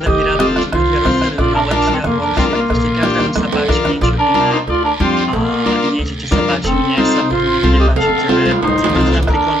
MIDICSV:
0, 0, Header, 1, 7, 480
1, 0, Start_track
1, 0, Key_signature, -2, "major"
1, 0, Tempo, 328947
1, 98, Time_signature, 4, 2, 24, 8
1, 14008, End_track
2, 0, Start_track
2, 0, Title_t, "Trumpet"
2, 0, Program_c, 0, 56
2, 95, Note_on_c, 0, 75, 83
2, 543, Note_off_c, 0, 75, 0
2, 572, Note_on_c, 0, 75, 76
2, 682, Note_off_c, 0, 75, 0
2, 817, Note_on_c, 0, 74, 79
2, 926, Note_off_c, 0, 74, 0
2, 1049, Note_on_c, 0, 72, 74
2, 1724, Note_off_c, 0, 72, 0
2, 2014, Note_on_c, 0, 74, 79
2, 2240, Note_off_c, 0, 74, 0
2, 2259, Note_on_c, 0, 70, 75
2, 2367, Note_off_c, 0, 70, 0
2, 2496, Note_on_c, 0, 70, 73
2, 2796, Note_off_c, 0, 70, 0
2, 2814, Note_on_c, 0, 69, 70
2, 2887, Note_off_c, 0, 69, 0
2, 2983, Note_on_c, 0, 65, 69
2, 3205, Note_off_c, 0, 65, 0
2, 3223, Note_on_c, 0, 70, 72
2, 3445, Note_off_c, 0, 70, 0
2, 3465, Note_on_c, 0, 65, 72
2, 3572, Note_off_c, 0, 65, 0
2, 3702, Note_on_c, 0, 65, 70
2, 5323, Note_off_c, 0, 65, 0
2, 5864, Note_on_c, 0, 74, 87
2, 5971, Note_off_c, 0, 74, 0
2, 6108, Note_on_c, 0, 70, 84
2, 6551, Note_off_c, 0, 70, 0
2, 6591, Note_on_c, 0, 72, 72
2, 6697, Note_off_c, 0, 72, 0
2, 6833, Note_on_c, 0, 74, 84
2, 7050, Note_off_c, 0, 74, 0
2, 7077, Note_on_c, 0, 70, 80
2, 7181, Note_off_c, 0, 70, 0
2, 7306, Note_on_c, 0, 65, 82
2, 7750, Note_off_c, 0, 65, 0
2, 7787, Note_on_c, 0, 65, 74
2, 8685, Note_off_c, 0, 65, 0
2, 9694, Note_on_c, 0, 69, 73
2, 10142, Note_off_c, 0, 69, 0
2, 10191, Note_on_c, 0, 72, 65
2, 10631, Note_off_c, 0, 72, 0
2, 10668, Note_on_c, 0, 72, 77
2, 11333, Note_off_c, 0, 72, 0
2, 11379, Note_on_c, 0, 75, 70
2, 11487, Note_off_c, 0, 75, 0
2, 11615, Note_on_c, 0, 77, 85
2, 12062, Note_off_c, 0, 77, 0
2, 12103, Note_on_c, 0, 72, 69
2, 12546, Note_off_c, 0, 72, 0
2, 12584, Note_on_c, 0, 72, 75
2, 13249, Note_off_c, 0, 72, 0
2, 13540, Note_on_c, 0, 70, 79
2, 13984, Note_off_c, 0, 70, 0
2, 14008, End_track
3, 0, Start_track
3, 0, Title_t, "Transistor combo organ"
3, 0, Program_c, 1, 18
3, 570, Note_on_c, 1, 60, 73
3, 577, Note_on_c, 1, 65, 70
3, 585, Note_on_c, 1, 69, 77
3, 910, Note_off_c, 1, 60, 0
3, 914, Note_off_c, 1, 65, 0
3, 918, Note_off_c, 1, 69, 0
3, 1533, Note_on_c, 1, 60, 67
3, 1539, Note_on_c, 1, 65, 60
3, 1545, Note_on_c, 1, 72, 80
3, 1872, Note_off_c, 1, 60, 0
3, 1875, Note_off_c, 1, 65, 0
3, 1878, Note_off_c, 1, 72, 0
3, 2492, Note_on_c, 1, 62, 73
3, 2498, Note_on_c, 1, 65, 69
3, 2507, Note_on_c, 1, 70, 84
3, 2832, Note_off_c, 1, 62, 0
3, 2835, Note_off_c, 1, 65, 0
3, 2839, Note_off_c, 1, 70, 0
3, 3451, Note_on_c, 1, 62, 68
3, 3458, Note_on_c, 1, 65, 63
3, 3464, Note_on_c, 1, 70, 80
3, 3792, Note_off_c, 1, 62, 0
3, 3795, Note_off_c, 1, 65, 0
3, 3798, Note_off_c, 1, 70, 0
3, 4420, Note_on_c, 1, 62, 88
3, 4426, Note_on_c, 1, 65, 77
3, 4431, Note_on_c, 1, 67, 92
3, 4756, Note_off_c, 1, 62, 0
3, 4759, Note_off_c, 1, 65, 0
3, 4762, Note_off_c, 1, 67, 0
3, 5374, Note_on_c, 1, 62, 83
3, 5379, Note_on_c, 1, 65, 77
3, 5384, Note_on_c, 1, 70, 86
3, 5713, Note_off_c, 1, 62, 0
3, 5716, Note_off_c, 1, 65, 0
3, 5718, Note_off_c, 1, 70, 0
3, 6339, Note_on_c, 1, 62, 80
3, 6346, Note_on_c, 1, 65, 70
3, 6352, Note_on_c, 1, 70, 87
3, 6676, Note_off_c, 1, 62, 0
3, 6679, Note_off_c, 1, 65, 0
3, 6683, Note_off_c, 1, 70, 0
3, 7299, Note_on_c, 1, 62, 69
3, 7306, Note_on_c, 1, 65, 65
3, 7313, Note_on_c, 1, 67, 75
3, 7636, Note_off_c, 1, 62, 0
3, 7639, Note_off_c, 1, 65, 0
3, 7643, Note_off_c, 1, 67, 0
3, 8250, Note_on_c, 1, 62, 77
3, 8257, Note_on_c, 1, 65, 72
3, 8261, Note_on_c, 1, 70, 82
3, 8591, Note_off_c, 1, 62, 0
3, 8595, Note_off_c, 1, 65, 0
3, 8596, Note_off_c, 1, 70, 0
3, 9209, Note_on_c, 1, 62, 82
3, 9217, Note_on_c, 1, 65, 71
3, 9222, Note_on_c, 1, 70, 93
3, 9550, Note_off_c, 1, 62, 0
3, 9554, Note_off_c, 1, 65, 0
3, 9556, Note_off_c, 1, 70, 0
3, 10170, Note_on_c, 1, 60, 69
3, 10177, Note_on_c, 1, 65, 63
3, 10182, Note_on_c, 1, 69, 84
3, 10510, Note_off_c, 1, 60, 0
3, 10514, Note_off_c, 1, 65, 0
3, 10516, Note_off_c, 1, 69, 0
3, 11134, Note_on_c, 1, 60, 64
3, 11141, Note_on_c, 1, 65, 64
3, 11146, Note_on_c, 1, 69, 73
3, 11472, Note_off_c, 1, 60, 0
3, 11475, Note_off_c, 1, 65, 0
3, 11477, Note_off_c, 1, 69, 0
3, 12091, Note_on_c, 1, 60, 75
3, 12096, Note_on_c, 1, 65, 70
3, 12103, Note_on_c, 1, 69, 80
3, 12430, Note_off_c, 1, 60, 0
3, 12432, Note_off_c, 1, 65, 0
3, 12436, Note_off_c, 1, 69, 0
3, 13055, Note_on_c, 1, 60, 68
3, 13062, Note_on_c, 1, 65, 63
3, 13065, Note_on_c, 1, 69, 76
3, 13391, Note_off_c, 1, 60, 0
3, 13394, Note_off_c, 1, 65, 0
3, 13396, Note_off_c, 1, 69, 0
3, 14008, End_track
4, 0, Start_track
4, 0, Title_t, "Duduk"
4, 0, Program_c, 2, 69
4, 98, Note_on_c, 2, 67, 96
4, 544, Note_off_c, 2, 67, 0
4, 571, Note_on_c, 2, 67, 105
4, 680, Note_off_c, 2, 67, 0
4, 812, Note_on_c, 2, 65, 87
4, 921, Note_off_c, 2, 65, 0
4, 1055, Note_on_c, 2, 65, 105
4, 1727, Note_off_c, 2, 65, 0
4, 2023, Note_on_c, 2, 65, 95
4, 2244, Note_off_c, 2, 65, 0
4, 2259, Note_on_c, 2, 62, 93
4, 2368, Note_off_c, 2, 62, 0
4, 2500, Note_on_c, 2, 62, 92
4, 2797, Note_off_c, 2, 62, 0
4, 2827, Note_on_c, 2, 60, 72
4, 2897, Note_off_c, 2, 60, 0
4, 2982, Note_on_c, 2, 58, 97
4, 3205, Note_off_c, 2, 58, 0
4, 3219, Note_on_c, 2, 62, 78
4, 3443, Note_off_c, 2, 62, 0
4, 3473, Note_on_c, 2, 60, 85
4, 3578, Note_off_c, 2, 60, 0
4, 3710, Note_on_c, 2, 58, 86
4, 5327, Note_off_c, 2, 58, 0
4, 5872, Note_on_c, 2, 65, 98
4, 5978, Note_off_c, 2, 65, 0
4, 6115, Note_on_c, 2, 62, 107
4, 6555, Note_off_c, 2, 62, 0
4, 6594, Note_on_c, 2, 63, 86
4, 6699, Note_off_c, 2, 63, 0
4, 6833, Note_on_c, 2, 65, 107
4, 7050, Note_off_c, 2, 65, 0
4, 7066, Note_on_c, 2, 62, 93
4, 7173, Note_off_c, 2, 62, 0
4, 7307, Note_on_c, 2, 60, 99
4, 7750, Note_off_c, 2, 60, 0
4, 7792, Note_on_c, 2, 58, 89
4, 8687, Note_off_c, 2, 58, 0
4, 9706, Note_on_c, 2, 60, 93
4, 10149, Note_off_c, 2, 60, 0
4, 10175, Note_on_c, 2, 63, 90
4, 10623, Note_off_c, 2, 63, 0
4, 10665, Note_on_c, 2, 65, 105
4, 11331, Note_off_c, 2, 65, 0
4, 11377, Note_on_c, 2, 67, 89
4, 11485, Note_off_c, 2, 67, 0
4, 11624, Note_on_c, 2, 69, 92
4, 12067, Note_off_c, 2, 69, 0
4, 12115, Note_on_c, 2, 65, 97
4, 12552, Note_off_c, 2, 65, 0
4, 12589, Note_on_c, 2, 63, 102
4, 13252, Note_off_c, 2, 63, 0
4, 13540, Note_on_c, 2, 62, 89
4, 13984, Note_off_c, 2, 62, 0
4, 14008, End_track
5, 0, Start_track
5, 0, Title_t, "Upright bass"
5, 0, Program_c, 3, 32
5, 91, Note_on_c, 3, 29, 90
5, 863, Note_off_c, 3, 29, 0
5, 1055, Note_on_c, 3, 36, 85
5, 1441, Note_off_c, 3, 36, 0
5, 1536, Note_on_c, 3, 36, 97
5, 1729, Note_off_c, 3, 36, 0
5, 2017, Note_on_c, 3, 34, 97
5, 2786, Note_off_c, 3, 34, 0
5, 2974, Note_on_c, 3, 41, 94
5, 3361, Note_off_c, 3, 41, 0
5, 3460, Note_on_c, 3, 41, 93
5, 3652, Note_off_c, 3, 41, 0
5, 3941, Note_on_c, 3, 34, 87
5, 4709, Note_off_c, 3, 34, 0
5, 4897, Note_on_c, 3, 41, 87
5, 5283, Note_off_c, 3, 41, 0
5, 5379, Note_on_c, 3, 41, 97
5, 5572, Note_off_c, 3, 41, 0
5, 5853, Note_on_c, 3, 34, 108
5, 6048, Note_off_c, 3, 34, 0
5, 6813, Note_on_c, 3, 38, 79
5, 7200, Note_off_c, 3, 38, 0
5, 7295, Note_on_c, 3, 41, 114
5, 7681, Note_off_c, 3, 41, 0
5, 7774, Note_on_c, 3, 34, 100
5, 7968, Note_off_c, 3, 34, 0
5, 8732, Note_on_c, 3, 38, 75
5, 9119, Note_off_c, 3, 38, 0
5, 9212, Note_on_c, 3, 41, 109
5, 9599, Note_off_c, 3, 41, 0
5, 9685, Note_on_c, 3, 29, 103
5, 9882, Note_off_c, 3, 29, 0
5, 10651, Note_on_c, 3, 33, 75
5, 11037, Note_off_c, 3, 33, 0
5, 11134, Note_on_c, 3, 36, 112
5, 11519, Note_off_c, 3, 36, 0
5, 11615, Note_on_c, 3, 29, 102
5, 11808, Note_off_c, 3, 29, 0
5, 12577, Note_on_c, 3, 33, 86
5, 12960, Note_off_c, 3, 33, 0
5, 13056, Note_on_c, 3, 36, 107
5, 13439, Note_off_c, 3, 36, 0
5, 13536, Note_on_c, 3, 39, 104
5, 13727, Note_off_c, 3, 39, 0
5, 14008, End_track
6, 0, Start_track
6, 0, Title_t, "Two-headed folk drums"
6, 90, Note_on_c, 9, 37, 76
6, 93, Note_on_c, 9, 36, 80
6, 236, Note_off_c, 9, 37, 0
6, 239, Note_off_c, 9, 36, 0
6, 570, Note_on_c, 9, 37, 85
6, 715, Note_off_c, 9, 37, 0
6, 816, Note_on_c, 9, 37, 82
6, 962, Note_off_c, 9, 37, 0
6, 1057, Note_on_c, 9, 37, 89
6, 1203, Note_off_c, 9, 37, 0
6, 1535, Note_on_c, 9, 37, 76
6, 1537, Note_on_c, 9, 36, 69
6, 1681, Note_off_c, 9, 37, 0
6, 1683, Note_off_c, 9, 36, 0
6, 1771, Note_on_c, 9, 37, 79
6, 1917, Note_off_c, 9, 37, 0
6, 2016, Note_on_c, 9, 37, 77
6, 2019, Note_on_c, 9, 36, 73
6, 2162, Note_off_c, 9, 37, 0
6, 2164, Note_off_c, 9, 36, 0
6, 2497, Note_on_c, 9, 37, 82
6, 2643, Note_off_c, 9, 37, 0
6, 2735, Note_on_c, 9, 37, 80
6, 2881, Note_off_c, 9, 37, 0
6, 2978, Note_on_c, 9, 37, 86
6, 3123, Note_off_c, 9, 37, 0
6, 3457, Note_on_c, 9, 37, 75
6, 3459, Note_on_c, 9, 36, 70
6, 3603, Note_off_c, 9, 37, 0
6, 3605, Note_off_c, 9, 36, 0
6, 3691, Note_on_c, 9, 37, 79
6, 3837, Note_off_c, 9, 37, 0
6, 3938, Note_on_c, 9, 37, 73
6, 3940, Note_on_c, 9, 36, 77
6, 4084, Note_off_c, 9, 37, 0
6, 4086, Note_off_c, 9, 36, 0
6, 4417, Note_on_c, 9, 37, 86
6, 4563, Note_off_c, 9, 37, 0
6, 4657, Note_on_c, 9, 37, 79
6, 4803, Note_off_c, 9, 37, 0
6, 4896, Note_on_c, 9, 37, 83
6, 5042, Note_off_c, 9, 37, 0
6, 5377, Note_on_c, 9, 37, 75
6, 5380, Note_on_c, 9, 36, 76
6, 5523, Note_off_c, 9, 37, 0
6, 5526, Note_off_c, 9, 36, 0
6, 5618, Note_on_c, 9, 37, 78
6, 5764, Note_off_c, 9, 37, 0
6, 13532, Note_on_c, 9, 37, 84
6, 13538, Note_on_c, 9, 36, 81
6, 13678, Note_off_c, 9, 37, 0
6, 13684, Note_off_c, 9, 36, 0
6, 14008, End_track
7, 0, Start_track
7, 0, Title_t, "Drums"
7, 98, Note_on_c, 9, 56, 98
7, 99, Note_on_c, 9, 64, 69
7, 102, Note_on_c, 9, 74, 58
7, 244, Note_off_c, 9, 56, 0
7, 245, Note_off_c, 9, 64, 0
7, 248, Note_off_c, 9, 74, 0
7, 340, Note_on_c, 9, 63, 32
7, 486, Note_off_c, 9, 63, 0
7, 580, Note_on_c, 9, 56, 77
7, 581, Note_on_c, 9, 73, 74
7, 583, Note_on_c, 9, 63, 92
7, 726, Note_off_c, 9, 56, 0
7, 727, Note_off_c, 9, 73, 0
7, 728, Note_off_c, 9, 63, 0
7, 821, Note_on_c, 9, 73, 69
7, 823, Note_on_c, 9, 63, 70
7, 967, Note_off_c, 9, 73, 0
7, 969, Note_off_c, 9, 63, 0
7, 1060, Note_on_c, 9, 74, 70
7, 1061, Note_on_c, 9, 63, 36
7, 1061, Note_on_c, 9, 64, 91
7, 1062, Note_on_c, 9, 56, 73
7, 1206, Note_off_c, 9, 74, 0
7, 1207, Note_off_c, 9, 56, 0
7, 1207, Note_off_c, 9, 63, 0
7, 1207, Note_off_c, 9, 64, 0
7, 1537, Note_on_c, 9, 73, 67
7, 1539, Note_on_c, 9, 63, 82
7, 1543, Note_on_c, 9, 56, 66
7, 1543, Note_on_c, 9, 66, 68
7, 1683, Note_off_c, 9, 73, 0
7, 1685, Note_off_c, 9, 63, 0
7, 1689, Note_off_c, 9, 56, 0
7, 1689, Note_off_c, 9, 66, 0
7, 1777, Note_on_c, 9, 73, 65
7, 1923, Note_off_c, 9, 73, 0
7, 2019, Note_on_c, 9, 74, 67
7, 2025, Note_on_c, 9, 56, 103
7, 2165, Note_off_c, 9, 74, 0
7, 2171, Note_off_c, 9, 56, 0
7, 2261, Note_on_c, 9, 63, 33
7, 2407, Note_off_c, 9, 63, 0
7, 2500, Note_on_c, 9, 56, 74
7, 2500, Note_on_c, 9, 63, 88
7, 2503, Note_on_c, 9, 73, 69
7, 2646, Note_off_c, 9, 56, 0
7, 2646, Note_off_c, 9, 63, 0
7, 2648, Note_off_c, 9, 73, 0
7, 2742, Note_on_c, 9, 63, 74
7, 2742, Note_on_c, 9, 73, 65
7, 2888, Note_off_c, 9, 63, 0
7, 2888, Note_off_c, 9, 73, 0
7, 2981, Note_on_c, 9, 63, 36
7, 2981, Note_on_c, 9, 64, 83
7, 2983, Note_on_c, 9, 74, 70
7, 2987, Note_on_c, 9, 56, 72
7, 3127, Note_off_c, 9, 63, 0
7, 3127, Note_off_c, 9, 64, 0
7, 3129, Note_off_c, 9, 74, 0
7, 3133, Note_off_c, 9, 56, 0
7, 3460, Note_on_c, 9, 73, 66
7, 3462, Note_on_c, 9, 56, 69
7, 3462, Note_on_c, 9, 66, 73
7, 3464, Note_on_c, 9, 63, 87
7, 3606, Note_off_c, 9, 73, 0
7, 3608, Note_off_c, 9, 56, 0
7, 3608, Note_off_c, 9, 66, 0
7, 3610, Note_off_c, 9, 63, 0
7, 3700, Note_on_c, 9, 73, 67
7, 3846, Note_off_c, 9, 73, 0
7, 3944, Note_on_c, 9, 56, 105
7, 3944, Note_on_c, 9, 74, 62
7, 4090, Note_off_c, 9, 56, 0
7, 4090, Note_off_c, 9, 74, 0
7, 4185, Note_on_c, 9, 63, 33
7, 4331, Note_off_c, 9, 63, 0
7, 4421, Note_on_c, 9, 73, 68
7, 4422, Note_on_c, 9, 63, 92
7, 4425, Note_on_c, 9, 56, 75
7, 4567, Note_off_c, 9, 73, 0
7, 4568, Note_off_c, 9, 63, 0
7, 4571, Note_off_c, 9, 56, 0
7, 4659, Note_on_c, 9, 63, 68
7, 4666, Note_on_c, 9, 73, 65
7, 4805, Note_off_c, 9, 63, 0
7, 4811, Note_off_c, 9, 73, 0
7, 4898, Note_on_c, 9, 56, 82
7, 4898, Note_on_c, 9, 65, 67
7, 4902, Note_on_c, 9, 63, 100
7, 4904, Note_on_c, 9, 74, 69
7, 5044, Note_off_c, 9, 56, 0
7, 5044, Note_off_c, 9, 65, 0
7, 5048, Note_off_c, 9, 63, 0
7, 5050, Note_off_c, 9, 74, 0
7, 5142, Note_on_c, 9, 63, 74
7, 5143, Note_on_c, 9, 65, 94
7, 5288, Note_off_c, 9, 63, 0
7, 5289, Note_off_c, 9, 65, 0
7, 5378, Note_on_c, 9, 56, 70
7, 5382, Note_on_c, 9, 64, 74
7, 5382, Note_on_c, 9, 73, 67
7, 5524, Note_off_c, 9, 56, 0
7, 5528, Note_off_c, 9, 64, 0
7, 5528, Note_off_c, 9, 73, 0
7, 5619, Note_on_c, 9, 64, 82
7, 5621, Note_on_c, 9, 66, 75
7, 5623, Note_on_c, 9, 73, 65
7, 5765, Note_off_c, 9, 64, 0
7, 5767, Note_off_c, 9, 66, 0
7, 5769, Note_off_c, 9, 73, 0
7, 5859, Note_on_c, 9, 56, 113
7, 5861, Note_on_c, 9, 74, 61
7, 5866, Note_on_c, 9, 63, 34
7, 6005, Note_off_c, 9, 56, 0
7, 6007, Note_off_c, 9, 74, 0
7, 6012, Note_off_c, 9, 63, 0
7, 6337, Note_on_c, 9, 63, 84
7, 6340, Note_on_c, 9, 73, 70
7, 6483, Note_off_c, 9, 63, 0
7, 6486, Note_off_c, 9, 73, 0
7, 6582, Note_on_c, 9, 73, 62
7, 6728, Note_off_c, 9, 73, 0
7, 6820, Note_on_c, 9, 74, 67
7, 6821, Note_on_c, 9, 63, 36
7, 6826, Note_on_c, 9, 56, 91
7, 6965, Note_off_c, 9, 74, 0
7, 6967, Note_off_c, 9, 63, 0
7, 6972, Note_off_c, 9, 56, 0
7, 7297, Note_on_c, 9, 63, 89
7, 7303, Note_on_c, 9, 73, 69
7, 7443, Note_off_c, 9, 63, 0
7, 7449, Note_off_c, 9, 73, 0
7, 7541, Note_on_c, 9, 73, 66
7, 7687, Note_off_c, 9, 73, 0
7, 7780, Note_on_c, 9, 56, 110
7, 7781, Note_on_c, 9, 63, 35
7, 7787, Note_on_c, 9, 74, 65
7, 7926, Note_off_c, 9, 56, 0
7, 7927, Note_off_c, 9, 63, 0
7, 7933, Note_off_c, 9, 74, 0
7, 8261, Note_on_c, 9, 63, 86
7, 8263, Note_on_c, 9, 73, 78
7, 8407, Note_off_c, 9, 63, 0
7, 8409, Note_off_c, 9, 73, 0
7, 8499, Note_on_c, 9, 73, 66
7, 8644, Note_off_c, 9, 73, 0
7, 8738, Note_on_c, 9, 56, 80
7, 8738, Note_on_c, 9, 74, 67
7, 8740, Note_on_c, 9, 63, 37
7, 8883, Note_off_c, 9, 56, 0
7, 8884, Note_off_c, 9, 74, 0
7, 8886, Note_off_c, 9, 63, 0
7, 9216, Note_on_c, 9, 66, 73
7, 9220, Note_on_c, 9, 73, 73
7, 9223, Note_on_c, 9, 63, 93
7, 9223, Note_on_c, 9, 64, 97
7, 9362, Note_off_c, 9, 66, 0
7, 9365, Note_off_c, 9, 73, 0
7, 9369, Note_off_c, 9, 63, 0
7, 9369, Note_off_c, 9, 64, 0
7, 9458, Note_on_c, 9, 73, 71
7, 9604, Note_off_c, 9, 73, 0
7, 9697, Note_on_c, 9, 63, 38
7, 9698, Note_on_c, 9, 56, 109
7, 9700, Note_on_c, 9, 74, 69
7, 9843, Note_off_c, 9, 63, 0
7, 9844, Note_off_c, 9, 56, 0
7, 9846, Note_off_c, 9, 74, 0
7, 10179, Note_on_c, 9, 63, 85
7, 10181, Note_on_c, 9, 73, 80
7, 10325, Note_off_c, 9, 63, 0
7, 10327, Note_off_c, 9, 73, 0
7, 10422, Note_on_c, 9, 73, 72
7, 10568, Note_off_c, 9, 73, 0
7, 10657, Note_on_c, 9, 56, 87
7, 10664, Note_on_c, 9, 63, 37
7, 10664, Note_on_c, 9, 74, 77
7, 10802, Note_off_c, 9, 56, 0
7, 10810, Note_off_c, 9, 63, 0
7, 10810, Note_off_c, 9, 74, 0
7, 11142, Note_on_c, 9, 73, 70
7, 11144, Note_on_c, 9, 63, 97
7, 11288, Note_off_c, 9, 73, 0
7, 11290, Note_off_c, 9, 63, 0
7, 11379, Note_on_c, 9, 73, 71
7, 11525, Note_off_c, 9, 73, 0
7, 11618, Note_on_c, 9, 74, 65
7, 11619, Note_on_c, 9, 56, 108
7, 11619, Note_on_c, 9, 65, 99
7, 11623, Note_on_c, 9, 63, 38
7, 11764, Note_off_c, 9, 74, 0
7, 11765, Note_off_c, 9, 56, 0
7, 11765, Note_off_c, 9, 65, 0
7, 11769, Note_off_c, 9, 63, 0
7, 11780, Note_on_c, 9, 65, 80
7, 11926, Note_off_c, 9, 65, 0
7, 11938, Note_on_c, 9, 65, 83
7, 12084, Note_off_c, 9, 65, 0
7, 12099, Note_on_c, 9, 63, 83
7, 12101, Note_on_c, 9, 65, 102
7, 12102, Note_on_c, 9, 73, 80
7, 12245, Note_off_c, 9, 63, 0
7, 12247, Note_off_c, 9, 65, 0
7, 12248, Note_off_c, 9, 73, 0
7, 12339, Note_on_c, 9, 63, 100
7, 12341, Note_on_c, 9, 73, 65
7, 12420, Note_on_c, 9, 66, 102
7, 12485, Note_off_c, 9, 63, 0
7, 12487, Note_off_c, 9, 73, 0
7, 12566, Note_off_c, 9, 66, 0
7, 12584, Note_on_c, 9, 74, 68
7, 12587, Note_on_c, 9, 56, 80
7, 12587, Note_on_c, 9, 66, 104
7, 12658, Note_on_c, 9, 63, 102
7, 12730, Note_off_c, 9, 74, 0
7, 12733, Note_off_c, 9, 56, 0
7, 12733, Note_off_c, 9, 66, 0
7, 12804, Note_off_c, 9, 63, 0
7, 12817, Note_on_c, 9, 63, 70
7, 12901, Note_on_c, 9, 66, 117
7, 12963, Note_off_c, 9, 63, 0
7, 12982, Note_on_c, 9, 64, 100
7, 13047, Note_off_c, 9, 66, 0
7, 13064, Note_on_c, 9, 73, 72
7, 13128, Note_off_c, 9, 64, 0
7, 13144, Note_on_c, 9, 64, 77
7, 13209, Note_off_c, 9, 73, 0
7, 13221, Note_on_c, 9, 66, 101
7, 13290, Note_off_c, 9, 64, 0
7, 13303, Note_on_c, 9, 64, 71
7, 13303, Note_on_c, 9, 73, 69
7, 13367, Note_off_c, 9, 66, 0
7, 13385, Note_on_c, 9, 66, 76
7, 13449, Note_off_c, 9, 64, 0
7, 13449, Note_off_c, 9, 73, 0
7, 13463, Note_on_c, 9, 64, 72
7, 13531, Note_off_c, 9, 66, 0
7, 13539, Note_on_c, 9, 74, 72
7, 13542, Note_on_c, 9, 63, 36
7, 13545, Note_on_c, 9, 56, 109
7, 13609, Note_off_c, 9, 64, 0
7, 13685, Note_off_c, 9, 74, 0
7, 13688, Note_off_c, 9, 63, 0
7, 13691, Note_off_c, 9, 56, 0
7, 14008, End_track
0, 0, End_of_file